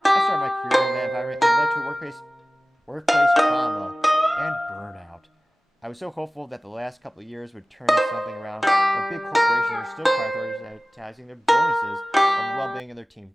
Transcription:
pipa
0.05 G4
0.71 C3 C5
1.42 A#4
3.08 F5
3.36 D#3 D#5
4.04 D#5
4.21 E5
4.32 F5
7.89 D#5
7.97 C5
8.63 G3
8.67 G4
9.35 A#4
9.79 G4
10.05 C5
11.48 A#4
12.14 G3 G4

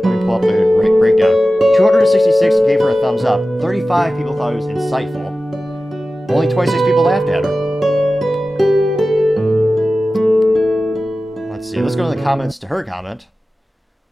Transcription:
steel-string acoustic guitar
0.03 F#3 B4
0.42 A4
0.83 A3
1.22 C#5
1.61 C#5
2.00 A4
2.43 A3
2.80 B4
3.20 B2
3.59 D4
3.97 D3
4.37 D4
4.75 F#4
5.14 D4
5.53 D5
5.91 F#4
6.29 B2 G4
6.67 B4
7.05 D3
7.44 D5
7.82 C#5
8.21 B4
8.59 G4
8.99 A4
9.36 A2
9.77 E4
10.15 A3
10.55 E4
10.95 E4
11.36 E4
11.76 B2
12.16 C#3

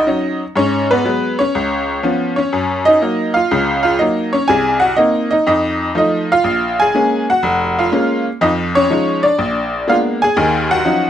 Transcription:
honky-tonk piano
Already playing: D#5
0.07 F#3 C#4 D#4
0.56 G#2 C#4 C#5
0.91 B3 B4
1.04 F#3 G#3 B3
1.39 C#4 C#5
1.55 C#2
2.03 F3 B3 C#4
2.36 C#4 C#5
2.53 F#2
2.85 D#4 D#5
3.01 F#3 A#3 D#4
3.34 F4 F5
3.51 C#2 C#3
3.83 F4 F5
3.99 F#3 A#3 D#4 D#5
4.33 C#4 C#5
4.48 C2 C3 G#4 G#5
4.80 F#4 F#5
4.96 A#3 C4 D#4 D#5
5.31 D#4 D#5
5.47 F2 D#4 D#5
5.95 F3 A3 D#4 D#5
6.32 F4 F5
6.44 A#1
6.80 G#4 G#5
6.95 G#3 A#3 C#4
7.30 F#4 F#5
7.43 F1
7.79 F4 F5
7.92 G#3 A#3 C#4
8.41 F2 F3 D#4 D#5
8.75 C#4 C#5
8.90 F3 G#3 D#4
9.23 D4 D5
9.39 A#1
9.87 G#3 A#3 B3 D4 F5
9.92 F4
10.22 G#4 G#5
10.36 D#2 D#3
10.71 F#4 F#5
10.85 F3 F#3 C#4 D#4

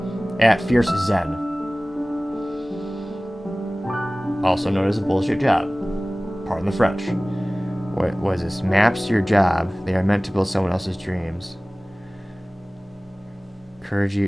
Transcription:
grand piano
Already playing: B1 G3 A3 B3 D#5 D#6
0.18 A3
0.52 G3
0.87 E2 E5 E6
1.25 D4
1.60 A3
1.96 D4
2.33 A3
2.70 G3
3.07 A3
3.45 G3
3.84 B2 G5 A5
3.90 D6 F#6
4.24 D4
4.63 A3
5.02 D4
5.42 A3
5.81 G3
6.24 A3
6.67 G3
7.07 E1 B1
8.64 E4 F#4
8.69 B4

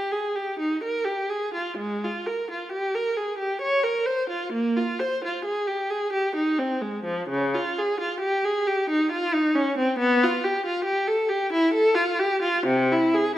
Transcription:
viola
Already playing: G4
0.12 G#4
0.36 G4
0.59 D#4
0.84 A#4
1.05 G4
1.30 G#4
1.54 F4
1.77 G#3
2.04 F4
2.27 A#4
2.51 F4
2.72 G4
2.94 A#4
3.17 G#4
3.38 G4
3.61 C#5
3.84 A#4
4.06 C5
4.29 F4
4.53 A#3
4.77 F4
4.99 C5
5.24 F4
5.45 G#4
5.67 G4
5.90 G#4
6.13 G4
6.35 D#4
6.58 C4
6.81 G#3
7.04 F3
7.29 C#3
7.54 F4
7.79 G#4
8.00 F4
8.20 G4
8.45 G#4
8.67 G4
8.90 D#4
9.12 F4
9.34 D#4
9.55 C#4
9.78 C4
9.99 B3
10.23 F4
10.44 G4
10.66 F4
10.85 G4
11.08 A4
11.29 G4
11.53 E4
11.74 A4
11.95 F4
12.19 G4
12.42 F4
12.66 C3
12.92 E4
13.14 G#4

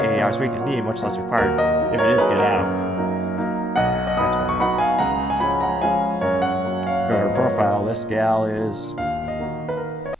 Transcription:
grand piano
Already playing: C#3 A#3 F#4 A#4 C#5
0.17 A#2
0.60 F#3 A#3 F#4
1.01 F#3 A#3 F#4
1.38 D#2 F#4 A#4
1.58 A#4 D#5
1.80 F#3 A#3 D#4
1.98 A#4 C#5
2.18 F#3 A#3 D#4 G#4 B4
2.38 F#4 A#4
2.58 F#2
2.97 F#3 A#3 D#4
3.37 F#3 A#3 D#4
3.76 B1 D#5 F#5
4.07 D#5
4.17 F#3 B3 D#4 B5 D#6
4.49 C#6
4.60 F#3 B3 D#4 F#5 B5
4.78 F5 G#5
4.99 C#2 F#5 A#5
5.30 G#5
5.40 F3 G#3 C#4 G#5 B5
5.61 F#5 A#5
5.82 F3 G#3 C#4 F5 G#5
6.21 F#2 A#4 C#5
6.42 C#5 F#5
6.65 F#3 A#3 C#4
6.87 C#5 F5
7.11 G#2 F3 B3 F4 B4 D#5
7.35 A#4 C#5
7.58 A#2 A#4 D#5
8.11 F3 A#3 F4
8.58 A#2 D3 A#3 F4
8.98 D#2 F5
9.28 D#5
9.39 D#3 A#3 F#4
9.69 B4
9.77 A#4
10.06 C#5

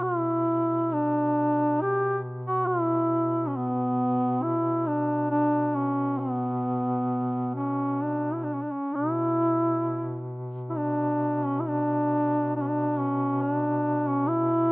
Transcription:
duduk
Already playing: B2
0.03 E4
0.93 D4
1.81 G4
2.46 F#4
2.67 E4
3.47 C#4
3.57 B3
4.43 E4
4.87 D4
5.30 D4
5.75 C#4
6.19 B3
7.55 C#4
8.02 D4
8.33 E4
8.44 D4
8.53 C#4
8.62 D4
8.71 C#4
8.93 B2 E4
10.70 E4
10.76 D4
11.45 C#4
11.60 E4
11.68 D4
12.56 D4
12.61 C#4
12.68 D4
12.99 C#4
13.41 D4
14.08 C#4
14.28 E4

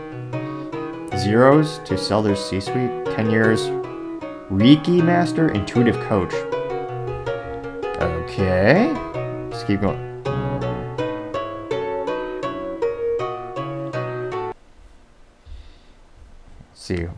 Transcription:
lute
Already playing: D#3 D#4
0.12 B2
0.33 C#3 F#3 D#4
0.72 D#3 G#3 E4
0.93 E3
1.11 B2 B3 F#4
1.52 D#3 B3 G#4
1.89 E3 C#4 A#4
2.28 F#3 D#4 B4
2.66 E3 B3 F#4
3.05 D#3 C#4 A#4
3.25 B3 G#4
3.44 C#3 A#3 F#4
3.83 E3 G#3 E4
4.21 F#3 D#4
4.60 D#3 E3 C#4
4.98 B2 F#3 D#4
5.36 D#3
5.55 G#3 E4
5.75 B2 A#3 F#4
5.93 B3 G#4
6.13 D#3
6.33 C#4 A#4
6.52 C#3 E4 B4
6.70 A#3 F#4
6.88 B2
7.07 B3 G#4
7.26 A#2 C#4 A#4
7.64 A#3
7.83 B3 G#4
8.01 B2 B3 F#4
8.38 C#3 B3 G#4
8.76 D#3 B3 F#4
8.95 G#3 E4
9.14 B2 F#3 D#4
9.51 A#2
9.88 B2
10.25 C#3 C#4 G#4
10.61 B2 C#4 A4
10.98 A2 D#4 B4
11.34 G#2 E4 C#5
11.71 F#2 C#4 A4
12.07 F#3 D#4 B4
12.43 F#2 E4 C#5
12.82 G#2 C#4 A#4
13.19 A#2 F#4 D#5
13.56 C#3 E4 C#5
13.93 B2 F#3 D#4
14.32 A2 A3 F#4

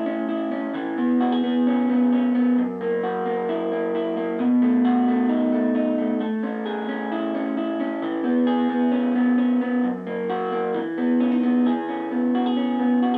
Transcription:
clean electric guitar
Already playing: A3 E4 G#4
0.06 C#4
0.29 E4
0.52 C#4
0.74 E3
0.98 B3
1.21 F#4
1.32 G#4
1.44 B3
1.67 C#4
1.90 B3
2.13 C#4
2.35 B3
2.58 F#2
2.81 A#3
3.03 F#4
3.26 A#3
3.49 E4
3.71 A#3
3.95 E4
4.17 A#3
4.39 B2
4.62 A3
4.85 F#4
5.08 A3
5.29 D#4
5.53 A3
5.75 D#4
5.98 A3
6.21 A3
6.43 C#4
6.66 G#4
6.88 C#4
7.12 E4
7.35 C#4
7.57 E4
7.80 C#4
8.02 E3
8.24 B3
8.47 G#4
8.70 B3
8.92 C#4
9.15 B3
9.38 C#4
9.61 B3
9.84 F#2
10.07 A#3
10.30 F#4
10.52 A#3
10.74 E3
10.98 B3
11.20 C#4
11.32 D#4
11.43 B3
11.66 E3 G#4
11.89 C#4
12.11 B3
12.35 F#4
12.46 G#4
12.57 C#4
12.80 B3
13.03 F#4
13.14 G#4

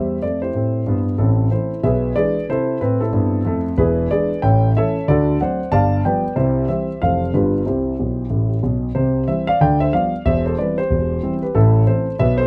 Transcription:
grand piano
Already playing: E2 G3 G4 C5 E5
0.22 F2 A3 D5
0.42 E4 G4 C5
0.54 A2 C4
0.87 G2 B3
1.18 A1 A2 C4 E4 A4
1.51 E3 A3 C4 E4 A4 C5
1.83 B1 B2 G#4 B4 E5
2.16 E3 G#3 D4 G#4 B4 D5
2.49 C3 E4 A4 C5
2.81 A2 C4 B4
3.01 C4 E4 A4
3.13 G2 B3
3.45 F2 A3
3.77 E1 E2 E4 G#4 B4
4.11 E3 G#3 D4 G#4 B4 D5
4.42 A1 A2 C#5 E5 G5
4.77 E3 A3 C#4 A4 C#5 E5
5.08 D2 D3 F#4 A4 D5
5.41 F#3 A3 C4 C5 D5 F#5
5.71 G1 G2 D5 F5 A5
6.05 F3 G3 B3 B4 D5 G5
6.36 C2 C3 E4 G4 C5
6.68 E3 G3 C4 G4 C5 E5
7.02 F1 F2 E3 A3 C4 A4 C5 F5
7.34 G1 G2 D3 G3 F4 G4 B4
7.66 C2 C3 E4 G4 C5
8.00 B1 B2
8.30 A1 A2
8.63 B1 B2
8.95 C2 C3 G4 C5
9.27 E3 G3 C4 C5 E5
9.47 D5 F5
9.61 D2 D3 D5 G5
9.80 C5 E5
9.93 F3 G3 B3 D5 F5
10.25 E1 E2 C5 E5
10.46 A4 C5
10.58 E3 G3 C4 B4 D5
10.78 G4 C5
10.90 E1 E2
11.23 E3 G3 C4
11.43 G4 B4
11.55 A1 A2 E4 A4
11.87 E3 A3 C4 A4 C5
12.19 B1 B2 B4 E5
12.38 A4 C5

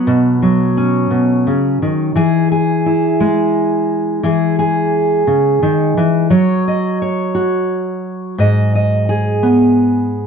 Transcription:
steel-string acoustic guitar
Already playing: F#3 B3
0.07 B2
0.42 F#3
0.77 C#4
1.11 B2
1.47 C#3
1.82 D#3
2.15 E3 G#4
2.52 G#4
2.86 E4
3.20 G#3
4.23 E3 G#4
4.59 G#4
5.27 C#3
5.63 D#3
5.97 E3
6.30 F#3 C#5
6.68 D#5
7.02 C#5
7.35 F#4
8.38 G#2 D#5
8.75 D#5
9.09 G#4
9.43 B3

